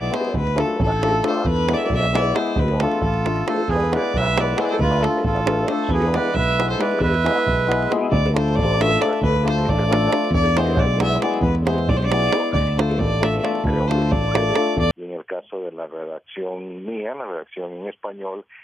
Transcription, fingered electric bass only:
0.36 D2
0.81 A1
1.46 E2
1.93 B1
2.57 D2
3.03 A1
3.68 E2
4.14 B1
4.79 D2
5.24 A1
5.90 E2
6.34 B1
7.00 E2
7.46 B1
8.12 D2
8.57 A1
9.21 D2
9.68 A1
10.31 E2
10.77 B1
11.41 E2
11.88 B1
12.53 D2
12.98 A1
13.64 D2
14.11 A1
14.77 E2

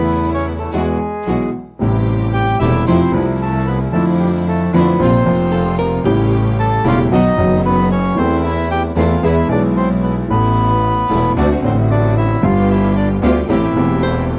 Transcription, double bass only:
Already playing: E2
0.72 E2
1.26 B1
1.81 A1
2.60 E1
2.87 F2
3.13 C2
3.93 F2
4.73 F2
5.00 A#1
5.26 F1
6.06 A1
6.85 E1
7.12 B1
7.38 F#1
8.17 E2
8.95 E2
9.22 E2
9.49 B1
10.30 A1
11.10 E1
11.36 D2
11.63 A1
12.43 G1
13.23 D2
13.50 A1
13.76 E1

